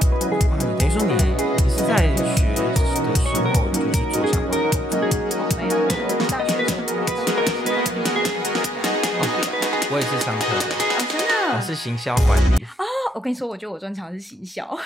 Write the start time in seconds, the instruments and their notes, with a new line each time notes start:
Already playing: ambient pad B2 E3 B3 C#4 F#4 D#5, supersaw synth C#4 E4 F#4 B4 D#5
0.01 kick, closed hi-hat
0.12 clean electric guitar B4
0.20 felt piano F#3 C#4 E4 B4 D#5, closed hi-hat
0.32 clean electric guitar G#4
0.41 kick, closed hi-hat
0.59 felt piano F#3 C#4 E4 B4 D#5, closed hi-hat
0.80 clean electric guitar G#4, kick, closed hi-hat
1.00 supersaw synth C#4 E4 F#4 B4 D#5, closed hi-hat
1.10 clean electric guitar F#4
1.19 supersaw synth E4 B4 D#5, kick, closed hi-hat
1.39 clean electric guitar G#4, closed hi-hat
1.49 supersaw synth C#4 E4 F#4 B4 D#5
1.58 kick, closed hi-hat
1.77 felt piano F#3 C#4 E4 D#5, closed hi-hat
1.89 clean electric guitar E4
1.98 kick, closed hi-hat
2.15 felt piano F#3 C#4 E4 B4 D#5, closed hi-hat
2.37 kick, closed hi-hat
2.56 supersaw synth C#4 E4 F#4 B4 D#5, closed hi-hat
2.76 ambient pad D#3, supersaw synth C#4 D#4 F#4 A#4 D#5, clean electric guitar A#4, kick, closed hi-hat
2.96 closed hi-hat
3.06 supersaw synth C#4 D#4 F#4 A#4 D#5
3.15 kick, closed hi-hat
3.26 clean electric guitar C#5
3.34 felt piano F#3 A#3 C#4 D#4 A#4, closed hi-hat
3.46 clean electric guitar A#4
3.54 kick, closed hi-hat
3.72 felt piano F#3 A#3 C#4 D#4, closed hi-hat
3.76 felt piano A#4
3.94 clean electric guitar A#4, kick, closed hi-hat
4.13 supersaw synth C#4 D#4 F#4 A#4 D#5, closed hi-hat
4.24 clean electric guitar G#4
4.33 supersaw synth C#4 D#4 F#4 A#4 D#5, kick, closed hi-hat
4.53 clean electric guitar A#4, closed hi-hat
4.63 supersaw synth C#4 D#4 F#4 A#4 D#5
4.72 kick, closed hi-hat
4.91 felt piano F#3 A#3 C#4 D#4 D#5, closed hi-hat
5.02 clean electric guitar G#4
5.11 kick, closed hi-hat
5.31 closed hi-hat
5.51 kick, closed hi-hat
5.60 felt piano F#3 A#3 C#4 D#4 A#4
5.70 supersaw synth C#4 D#4 F#4 A#4 G#5, closed hi-hat
5.90 ambient pad B2 F#3 B3 G#4 A#4, synth arpeggio sound G#3, supersaw synth B3 F#4 G#4, clean electric guitar B4, kick, snare, closed hi-hat
6.00 synth arpeggio sound A#3
6.09 synth arpeggio sound G#3, closed hi-hat
6.20 synth arpeggio sound A#3, supersaw synth B3 F#4 G#4 A#4 D#5, snare
6.29 synth arpeggio sound B3, kick, closed hi-hat
6.39 synth arpeggio sound A#3, clean electric guitar D#5
6.48 synth arpeggio sound G#3, snare, closed hi-hat
6.59 synth arpeggio sound A#3, clean electric guitar B4
6.68 synth arpeggio sound G#3, kick, snare, closed hi-hat
6.79 synth arpeggio sound A#3
6.88 synth arpeggio sound B3, closed hi-hat
6.98 synth arpeggio sound A#3
7.07 synth arpeggio sound G#3, clean electric guitar B4, kick, closed hi-hat
7.18 synth arpeggio sound A#3
7.27 synth arpeggio sound G#3, supersaw synth B3 F#4 G#4 A#4 D#5, snare, closed hi-hat
7.37 synth arpeggio sound A#3, clean electric guitar A#4
7.46 synth arpeggio sound B3, supersaw synth B3 F#4 G#4 A#4 D#5, kick, snare, closed hi-hat
7.57 synth arpeggio sound A#3
7.66 synth arpeggio sound G#3, clean electric guitar B4, closed hi-hat
7.77 synth arpeggio sound A#3, supersaw synth B3 F#4 G#4 A#4 D#5
7.86 synth arpeggio sound G#3, kick, closed hi-hat
7.96 synth arpeggio sound A#3
8.05 synth arpeggio sound B3, snare, closed hi-hat
8.16 synth arpeggio sound A#3, clean electric guitar G#4
8.25 synth arpeggio sound G#3, kick, snare, closed hi-hat
8.36 synth arpeggio sound A#3
8.45 synth arpeggio sound G#3, closed hi-hat
8.55 synth arpeggio sound A#3, snare
8.64 synth arpeggio sound B3, kick, closed hi-hat
8.75 synth arpeggio sound A#3
8.84 ambient pad D#3 G#4, synth arpeggio sound G#3, supersaw synth B3 D#4 F#4 G#4 D#5, snare, closed hi-hat
8.95 synth arpeggio sound B3
9.03 synth arpeggio sound G#3, supersaw synth B3 D#4 F#4 G#4 D#5, clean electric guitar G#4, kick, snare, closed hi-hat
9.14 synth arpeggio sound B3
9.23 synth arpeggio sound D#4, snare, closed hi-hat
9.33 supersaw synth B3 D#4 F#4 G#4 D#5, synth arpeggio sound B3
9.43 synth arpeggio sound G#3, kick, snare, closed hi-hat
9.53 synth arpeggio sound B3, clean electric guitar B4
9.62 synth arpeggio sound G#3, snare, closed hi-hat
9.73 synth arpeggio sound B3, clean electric guitar G#4
9.82 synth arpeggio sound D#4, kick, snare, closed hi-hat
9.92 synth arpeggio sound B3
10.01 synth arpeggio sound G#3, snare, closed hi-hat
10.12 synth arpeggio sound B3
10.21 synth arpeggio sound G#3, clean electric guitar G#4, kick, snare, closed hi-hat
10.31 synth arpeggio sound B3
10.41 supersaw synth B3 D#4 F#4 G#4 D#5, synth arpeggio sound D#4, snare, closed hi-hat
10.51 synth arpeggio sound B3, clean electric guitar F#4
10.60 synth arpeggio sound G#3, supersaw synth B3 D#4 F#4 G#4 D#5, kick, snare, closed hi-hat
10.71 synth arpeggio sound B3, snare
10.80 synth arpeggio sound G#3, clean electric guitar G#4, snare, closed hi-hat
10.90 synth arpeggio sound B3, supersaw synth B3 D#4 F#4 G#4 D#5, snare
10.99 synth arpeggio sound D#4, kick, snare, closed hi-hat
11.10 synth arpeggio sound B3, snare
11.19 synth arpeggio sound G#3, snare, closed hi-hat
11.30 synth arpeggio sound B3, clean electric guitar F#4, snare
12.17 sub bass B1, synth arpeggio sound G#3, supersaw synth C#4 E4 F#4 B4 D#5, clean electric guitar G#4, kick, closed hi-hat, crash, sub drop
12.28 synth arpeggio sound B3
12.37 synth arpeggio sound C#4, closed hi-hat
12.47 sub bass B1, synth arpeggio sound B3, supersaw synth C#4 E4 F#4 B4 D#5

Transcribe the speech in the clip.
哇，八年等于说你对你是在学的时候，你就是做相关的工作吗？哦，没有，我我大学的时候我是念气管系，我跟你那个朋友一样念哦气管系。我也是商科的，哦真的，我是行销管理，哦我跟你说，我觉得我专长是行销。